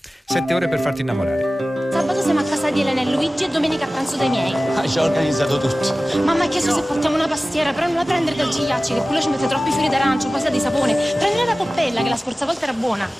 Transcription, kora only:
0.30 0.77 C3 medium
0.62 1.94 A4 medium
0.78 1.58 C3 medium
1.11 1.91 G3 medium
1.43 2.84 G4 medium
1.59 2.29 C3 medium
1.76 3.33 E4 medium
1.92 2.29 G3 medium
2.25 2.72 G2 medium
2.58 3.61 E5 medium
2.73 3.26 G2 medium
3.06 3.26 D3 medium
3.38 4.57 C5 medium
3.55 4.24 F3 medium
3.71 4.51 A4 medium
3.87 5.67 C4 medium
4.19 4.66 C3 medium
4.52 5.84 A4 medium
4.68 5.48 C3 medium
5.00 5.80 G3 medium
5.33 6.74 G4 medium
5.49 6.18 C3 medium
5.65 7.21 E4 medium
5.81 6.18 G3 medium
6.14 6.61 G2 medium
6.46 7.49 E5 medium
6.62 7.16 G2 medium
6.95 7.16 D3 medium
7.27 8.46 C5 medium
7.43 8.13 F3 medium
7.60 8.40 A4 medium
7.75 9.55 C4 medium
8.08 8.56 C3 medium
8.41 9.72 A4 medium
8.58 9.37 C3 medium
8.90 9.70 G3 medium
9.23 10.64 G4 medium
9.39 10.08 C3 medium
9.55 11.12 E4 medium
9.71 10.08 G3 medium
10.04 10.51 G2 medium
10.36 11.39 E5 medium
10.52 11.06 G2 medium
10.85 11.06 D3 medium
11.17 12.15 C5 medium
11.33 12.03 F3 medium
11.49 12.15 A4 medium
11.66 12.15 C4 medium
11.98 12.15 C3 medium

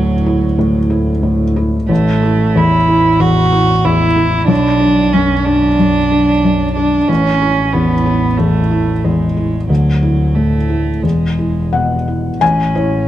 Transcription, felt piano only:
0.00 0.55 D2 medium
0.00 0.46 A2 soft
0.00 0.14 E4 medium
0.26 0.79 E4 medium
0.59 1.11 A2 medium
0.90 1.43 E4 medium
1.23 1.76 A2 medium
1.56 1.90 E4 medium
1.89 3.16 A1 medium
2.23 2.76 E4 medium
2.56 3.08 E2 medium
2.88 3.40 E4 medium
3.20 3.72 E2 medium
3.52 4.05 E4 medium
3.85 4.37 E2 medium
4.16 4.49 E4 medium
4.47 5.74 B1 medium
4.80 5.33 D4 medium
5.14 5.66 F#2 medium
5.46 5.98 D4 medium
5.79 6.31 F#2 medium
6.12 6.64 D4 medium
6.44 6.96 F#2 medium
6.77 7.09 D4 medium
7.09 8.34 A1 medium
7.42 7.93 E4 medium
7.74 8.26 E2 soft
8.06 8.58 E4 medium
8.39 8.91 E2 soft
8.71 9.23 E4 soft
9.05 9.56 E2 soft
9.37 9.69 E4 soft
9.70 11.00 D2 medium
10.03 10.56 E4 soft
10.36 10.90 A2 soft
10.70 11.04 E4 soft
11.04 12.37 E2 soft
11.39 11.94 E4 soft
11.73 12.28 B2 soft
11.73 12.37 F#5 medium
12.08 12.41 E4 soft
12.41 12.73 A1 medium
12.41 13.08 G#5 medium
12.75 13.04 E4 medium
12.75 13.05 C#5 medium

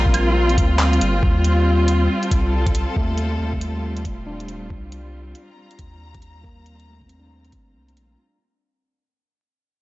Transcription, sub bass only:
0.00 0.59 A#1 medium
0.57 0.99 D2 medium
1.01 1.21 G1 medium
1.23 2.08 D#2 medium
2.31 2.86 C2 loud
2.96 3.38 D#2 medium
3.39 4.06 D#2 medium
4.05 4.72 D#1 loud
4.70 5.34 C2 medium
5.79 7.54 D#2 medium
7.53 7.76 G1 medium
7.74 7.97 C2 medium
7.96 8.16 A#1 medium

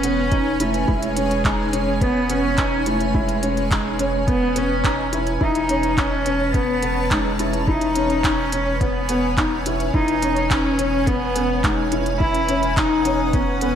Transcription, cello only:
0.00 0.62 C#4 loud
0.61 0.91 A3 medium
0.89 2.04 G#3 loud
2.02 2.32 B3 loud
2.30 2.88 C#4 loud
2.87 3.16 A3 medium
3.15 4.28 G#3 loud
4.29 4.59 B3 loud
4.58 5.13 C#4 medium
5.43 6.00 D#4 loud
5.99 6.55 C#4 loud
6.55 7.13 B3 loud
7.11 7.54 G#3 loud
7.67 8.26 D#4 loud
8.24 8.74 C#4 loud
8.74 8.82 C#4 medium
8.81 9.65 B3 medium
9.94 10.52 D#4 loud
10.50 11.08 C#4 loud
11.07 11.65 B3 loud
11.63 12.06 G#3 medium
12.19 12.78 E4 loud
12.76 13.35 D#4 loud
13.33 13.75 C#4 loud

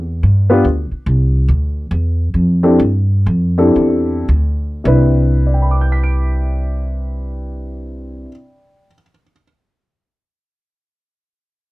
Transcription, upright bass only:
0.00 0.22 E2 medium
0.23 0.63 G2 medium
0.65 0.90 D2 medium
0.91 muted upright bass stroke soft
1.06 1.47 C2 loud
1.49 1.89 D2 loud
1.91 2.33 E2 loud
2.34 2.78 F2 medium
2.79 3.25 G2 loud
3.26 3.74 F2 medium
3.76 4.27 E2 medium
4.29 4.84 D2 medium
4.85 8.24 C2 loud

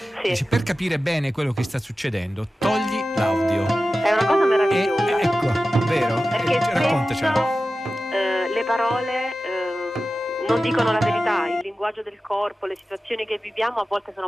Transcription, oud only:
2.63 3.16 C4 medium
3.17 3.69 E4 medium
3.69 3.93 F4 medium
3.94 4.20 E4 medium
4.21 4.98 G4 medium
4.98 5.24 G#4 medium
5.24 5.31 F4 medium
5.32 5.39 F4 medium
5.42 5.47 F4 medium
5.48 5.54 F4 soft
5.55 5.62 F4 medium
5.65 5.70 F4 medium
5.73 5.78 F4 medium
5.81 5.86 F4 medium
5.87 5.93 F4 medium
5.96 6.00 F4 medium
6.01 6.07 F4 medium
6.10 6.15 F4 soft
6.17 6.23 F4 soft
6.24 6.30 F4 soft
6.31 6.37 F4 medium
6.39 6.45 F4 medium
6.47 6.52 F4 medium
6.53 6.60 F4 medium
6.61 6.67 F4 medium
6.75 6.81 C4 medium
6.84 7.35 C#4 medium
7.36 10.59 C4 medium
10.49 10.55 E4 medium
10.56 10.62 E4 soft
10.63 10.70 E4 soft
10.71 10.78 E4 soft
10.79 10.86 E4 medium
10.87 10.94 E4 medium
11.02 11.61 F4 loud

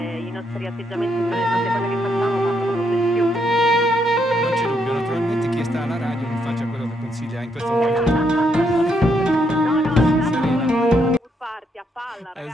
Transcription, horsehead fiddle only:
0.00 0.15 D#4 medium
0.95 1.33 F4 medium
1.32 1.70 A#4 medium
1.70 1.80 A#4 medium
1.79 2.76 G4 medium
2.74 3.36 F4 medium
3.34 4.04 A#4 loud
4.05 4.18 A#4 medium
4.17 4.32 C5 medium
4.31 4.45 A#4 medium
4.43 4.53 C5 medium
4.52 4.66 A#4 medium
4.65 5.04 G4 medium
5.04 5.15 G4 medium
5.14 5.61 F4 medium
5.59 5.69 A#3 medium
5.68 5.76 C4 medium
5.75 5.85 A#3 medium
5.83 5.92 C4 medium
5.90 6.00 A#3 medium
5.99 6.08 C4 medium
6.06 6.16 A#3 medium
6.14 6.26 C4 medium
6.24 6.50 A#3 medium
7.61 8.10 A#3 medium
8.08 8.58 D#4 medium
8.56 8.93 F4 medium
8.91 9.30 G4 medium
9.28 9.50 D#4 medium
9.50 9.93 D#4 medium
9.97 10.23 D#4 loud
10.25 10.36 D#4 medium
10.34 10.70 C4 loud
10.69 10.94 A#3 loud
10.93 11.17 C4 loud

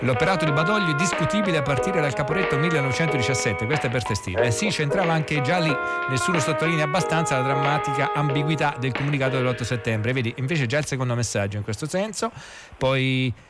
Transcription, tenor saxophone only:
0.15 0.36 B3 medium
0.35 0.49 D#4 medium
0.47 0.99 F4 loud
1.00 1.15 F4 medium
1.14 1.47 D#4 loud
1.46 1.67 C#4 medium
1.65 2.10 B3 medium
2.11 2.32 G#3 medium
2.30 2.78 A#3 medium
2.76 4.06 B3 medium
5.37 5.57 B3 medium
5.55 5.69 D#4 medium
5.69 6.17 F4 medium
6.20 6.35 F4 medium
6.33 6.65 D#4 medium
6.66 6.96 F#4 medium
6.98 8.90 G#4 medium

